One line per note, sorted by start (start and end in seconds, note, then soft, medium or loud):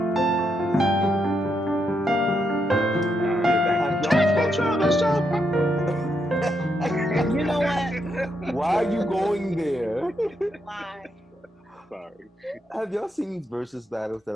0.00 0.77 F2 soft
0.00 0.38 A3 soft
0.00 0.59 F4 soft
0.00 0.16 C6 medium
0.16 0.51 C4 soft
0.16 0.81 A5 medium
0.38 0.72 A3 soft
0.59 0.81 F4 soft
0.74 2.65 G2 soft
0.80 2.08 G5 medium
1.03 1.38 G3 soft
1.24 1.59 D4 soft
1.45 1.79 G3 soft
1.67 2.00 D4 soft
1.88 2.21 G3 soft
2.07 2.42 A#3 soft
2.07 2.39 F5 medium
2.28 2.63 G3 soft
2.50 2.72 D4 soft
2.70 4.08 A2 soft
2.70 3.43 C5 medium
2.95 3.35 F3 soft
3.20 3.58 F4 soft
3.44 3.81 F3 soft
3.44 4.13 F5 medium
3.68 4.04 F4 soft
3.90 4.13 F3 soft
4.12 4.81 G2 soft
4.12 4.83 D#5 medium
4.35 4.74 G3 soft
4.60 4.81 A#3 soft
4.60 4.81 D#4 soft
4.82 6.27 F2 soft
4.82 5.53 D5 medium
5.07 5.44 D3 soft
5.31 5.69 F4 soft
5.53 5.94 D3 soft
5.53 6.31 A#4 medium
5.78 6.20 F4 soft
6.04 6.31 D3 soft
6.31 7.13 F2 soft
6.31 7.15 C5 soft
6.60 7.05 D#3 soft
6.90 7.13 A3 soft
6.90 7.14 F#4 soft
7.14 11.97 A#1 soft
7.14 11.97 F2 soft
7.14 8.71 A#4 soft
8.71 13.32 F4 soft
8.71 13.33 A#4 soft
8.71 13.33 D5 soft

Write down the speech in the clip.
stone. Okay, we just gonna go with it. I Wait, have y'all can't saw these the verses? show. Oh, sorry. You know what? Why are you going there? Why? sorry. Have y'all seen these versus battles that